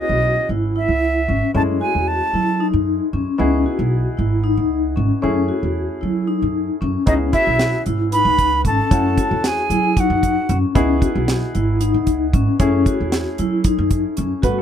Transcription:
Already playing: grand piano B3 C#4 E4 G#4, vibraphone F#4, flute D#5
0.09 upright bass B1
0.49 upright bass G#1, vibraphone E4
0.76 vibraphone E4, flute E5
0.88 upright bass C#2
1.28 upright bass G#1, vibraphone C#4
1.54 upright bass F#2, grand piano G#3 A3 C#4 E4, vibraphone C#4, flute A5
1.81 vibraphone F#4, flute G#5
1.95 upright bass E2
2.08 flute A5
2.33 upright bass F#3, vibraphone E4
2.60 vibraphone D#4
2.73 upright bass F#2
3.13 upright bass F#2, vibraphone C#4
3.38 upright bass C#2, grand piano B3 D#4 E4 G#4, vibraphone C#4
3.66 vibraphone F#4
3.79 upright bass B1
4.17 upright bass G#1, vibraphone E4
4.44 vibraphone D#4
4.57 upright bass C#2
4.96 upright bass G#1, vibraphone C#4
5.22 upright bass F#2, grand piano A3 C#4 E4 G#4, vibraphone C#4
5.48 vibraphone F#4
5.63 upright bass E2
6.01 upright bass F#3, vibraphone E4
6.28 vibraphone D#4
6.42 upright bass F#2
6.81 upright bass F#2, vibraphone C#4
7.06 upright bass C#2, grand piano B3 C#4 E4 G#4, vibraphone C#4, flugelhorn D#4, flute D#5, kick, closed hi-hat
7.33 flugelhorn E4, vibraphone F#4, flute E5, kick, closed hi-hat
7.47 upright bass B1
7.59 snare, closed hi-hat
7.86 upright bass G#1, vibraphone E4, closed hi-hat
8.12 vibraphone D#4, flugelhorn B4, flute B5, closed hi-hat
8.25 upright bass C#2
8.39 kick, closed hi-hat
8.65 upright bass G#1, vibraphone C#4, flugelhorn A4, flute A5, kick, closed hi-hat
8.91 upright bass F#2, grand piano A3 C#4 E4 F#4, vibraphone C#4, kick, closed hi-hat
9.18 vibraphone F#4, kick, closed hi-hat
9.31 upright bass E2
9.44 flugelhorn G#4, flute G#5, snare, closed hi-hat
9.70 upright bass F#3, vibraphone E4, closed hi-hat
9.97 vibraphone D#4, flugelhorn F#4, flute F#5, kick, closed hi-hat
10.10 upright bass F#2
10.23 kick, closed hi-hat
10.49 upright bass F#2, vibraphone C#4, closed hi-hat
10.75 upright bass C#2, grand piano B3 D#4 E4 G#4, vibraphone C#4, kick, closed hi-hat
11.01 vibraphone F#4, kick, closed hi-hat
11.15 upright bass B1
11.28 snare, closed hi-hat
11.55 upright bass G#1, vibraphone E4, closed hi-hat
11.81 vibraphone D#4, closed hi-hat
11.94 upright bass C#2
12.07 kick, closed hi-hat
12.33 upright bass G#1, vibraphone C#4, kick, closed hi-hat
12.59 upright bass F#2, grand piano A3 C#4 E4 G#4, vibraphone C#4, kick, closed hi-hat
12.86 vibraphone F#4, kick, closed hi-hat
13.00 upright bass E2
13.12 snare, closed hi-hat
13.38 upright bass F#3, vibraphone E4, closed hi-hat
13.64 vibraphone D#4, kick, closed hi-hat
13.78 upright bass F#2
13.91 kick, closed hi-hat
14.17 upright bass F#2, vibraphone C#4, closed hi-hat
14.42 upright bass G2, grand piano A3 B3 F#4 B4, vibraphone F#4, kick, closed hi-hat
14.58 grand piano A4

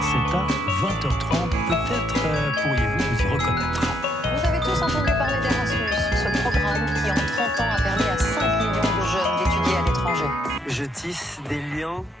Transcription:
Already playing: fingered electric bass D2, clean electric guitar D3 F#3 D4 E4
0.03 clean electric guitar C#4 A4, closed hi-hat
0.08 glockenspiel C#6
0.25 clean electric guitar D4 B4, closed hi-hat
0.48 clean electric guitar E4, snare, closed hi-hat
0.68 clean electric guitar C#5, open hi-hat
0.88 fingered electric bass A1, clean electric guitar D4 D5, closed hi-hat
1.09 fingered electric bass A1, clean electric guitar C#3, kick, closed hi-hat
1.31 clean electric guitar B2 B4, snare, closed hi-hat
1.51 fingered electric bass A1, clean electric guitar A2 E3 C#4 E4 G#4, kick, open hi-hat
1.70 fingered electric bass A1, clean electric guitar C#4 E5, glockenspiel E6, closed hi-hat
1.84 snare
1.93 clean electric guitar E4 C#5, snare, closed hi-hat
2.14 clean electric guitar G#4 B4, snare, closed hi-hat
2.34 clean electric guitar C#4 C#5, glockenspiel G#6, closed hi-hat
2.54 clean electric guitar E4 D#5, glockenspiel G#6
2.58 closed hi-hat
2.78 fingered electric bass F#1, clean electric guitar C#4 G#4, kick, closed hi-hat
2.99 clean electric guitar E4, snare, closed hi-hat
3.19 fingered electric bass E1, clean electric guitar E2 B4, kick, closed hi-hat
3.39 clean electric guitar B3 G#4, glockenspiel E6, closed hi-hat
3.57 clean electric guitar B4, glockenspiel F#6, closed hi-hat
3.62 clean electric guitar D#4
3.72 snare
3.82 clean electric guitar G#4, snare, closed hi-hat
4.02 clean electric guitar B3 C#5, open hi-hat
4.24 fingered electric bass B1, clean electric guitar D#4 D#5, closed hi-hat
4.36 snare
4.44 fingered electric bass B1, clean electric guitar B3, kick, closed hi-hat
4.62 clean electric guitar D#4 B4, glockenspiel D#6
4.67 snare
4.76 mid tom
4.83 clean electric guitar E2, glockenspiel F#6
4.87 fingered electric bass E1, snare
4.98 floor tom
5.05 fingered electric bass A1, clean electric guitar A2 E5, glockenspiel G#6, kick, closed hi-hat
5.24 clean electric guitar C#4 C#5, glockenspiel A6
5.29 closed hi-hat
5.41 glockenspiel G#6, snare
5.48 clean electric guitar E4 B4, snare, closed hi-hat
5.67 clean electric guitar C#5, glockenspiel G#6, closed hi-hat
5.71 clean electric guitar G#4, snare
5.88 clean electric guitar D#5, glockenspiel A6
5.92 clean electric guitar C#4, closed hi-hat
6.07 glockenspiel G#6
6.12 fingered electric bass B1, clean electric guitar B2 G#4, kick, closed hi-hat
6.27 glockenspiel G#6
6.33 clean electric guitar C#3, snare, closed hi-hat
6.52 fingered electric bass D2, clean electric guitar D3 B4, glockenspiel A6, kick, closed hi-hat
6.66 snare
6.71 clean electric guitar C#4, glockenspiel F#6, closed hi-hat
6.76 clean electric guitar A4
6.86 snare
6.92 clean electric guitar D4, glockenspiel G#6, closed hi-hat
6.96 clean electric guitar B4
7.12 glockenspiel A6, closed hi-hat
7.17 clean electric guitar E4, snare
7.33 glockenspiel A6, open hi-hat
7.38 clean electric guitar C#4 C#5
7.54 clean electric guitar D5, glockenspiel G#6, closed hi-hat
7.59 fingered electric bass A1, clean electric guitar B3
7.71 clean electric guitar D4, glockenspiel F#6
7.77 fingered electric bass A1, clean electric guitar C#4, kick, closed hi-hat
7.89 snare
7.97 clean electric guitar B4, glockenspiel E6, snare, closed hi-hat
8.02 clean electric guitar D4
8.19 fingered electric bass A1, clean electric guitar A2, glockenspiel F#6, kick, open hi-hat
8.23 clean electric guitar E3 C#4 E4 G#4
8.31 snare
8.40 fingered electric bass A1, clean electric guitar C#4 E5, glockenspiel E6, closed hi-hat
8.60 clean electric guitar E4 C#5, glockenspiel D#6, closed hi-hat
8.72 snare
8.83 clean electric guitar G#4 B4, snare, closed hi-hat
9.01 clean electric guitar C#4 C#5, glockenspiel C#6, closed hi-hat
9.22 clean electric guitar E4 D#5, glockenspiel B5, closed hi-hat
9.33 glockenspiel B5, snare
9.45 fingered electric bass E2, clean electric guitar C#4 G#4, kick, closed hi-hat
9.52 glockenspiel C#6
9.65 clean electric guitar E4, glockenspiel D#6, snare, closed hi-hat
9.87 fingered electric bass B1, clean electric guitar B2 B4, kick, closed hi-hat
10.07 clean electric guitar A3 G#4, glockenspiel D#6
10.30 clean electric guitar D#4
10.50 clean electric guitar G#4

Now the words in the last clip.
C'est à 20h30. Peut-être euh, pourriez-vous vous y reconnaître. Vous avez tous entendu parler d'Erasmus, ce programme qui en 30 ans a permis à 5 millions de jeunes d'étudier à l'étranger. Je tisse des liens